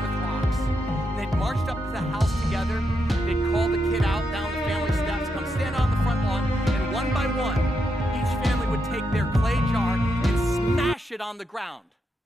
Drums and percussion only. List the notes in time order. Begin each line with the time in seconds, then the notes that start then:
0.43 kick
0.66 floor tom
0.88 mid tom
1.33 kick, mid tom
1.55 floor tom
1.99 mid tom
2.21 kick, floor tom, crash
2.44 mid tom
2.88 floor tom
3.10 kick, snare
3.56 floor tom
4.00 kick, floor tom
4.67 floor tom
4.89 kick
5.56 floor tom
5.78 kick, floor tom
6.00 mid tom
6.23 floor tom
6.45 floor tom
6.67 kick, snare
7.11 floor tom
7.56 kick, floor tom
7.78 floor tom
8.00 floor tom
8.23 floor tom
8.45 kick, snare
8.68 mid tom
9.13 floor tom, mid tom
9.34 kick, floor tom
9.57 mid tom
10.01 floor tom
10.24 kick, snare
10.68 floor tom